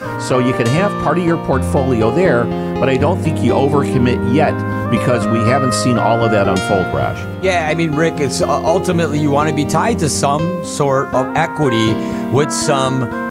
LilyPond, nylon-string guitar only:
\new Staff \with { instrumentName = "Nylon-string guitar" } { \time 3/4 \key f \dorian \tempo 4 = 122 << { d'8 f'8 g'16 bes'8. f'8 bes'8 | c'8 f'8 aes'4 f'8 aes'8 | bes8 ees'8 g'2 | c'8 c'8 c''4 c''8 c''8 |
d'8 f'8 g'16 bes'4.~ bes'16 | c'8 f'8 aes'4 f'8 aes'8 | bes8 ees'8 g'2 | c''8 c'4 c'4 c'8 |
<g bes e' bes'>8 bes4 e'4 bes8 | } \\ { bes,4. f4. | f,4. f4. | g,4. g8 f,8 g,8 | aes,4. aes4. |
bes,4. f8 aes,8 g,8 | f,4. f4. | g,4. g8 f,8 g,8 | aes,4 aes4 ees4 |
c4 g4 g,4 | } >> }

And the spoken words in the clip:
So you can have part of your portfolio there, but I don't think you overcommit yet because we haven't seen all of that unfold, Raj. Yeah, I mean, Rick, it's uh, ultimately you want to be tied to some sort of equity with some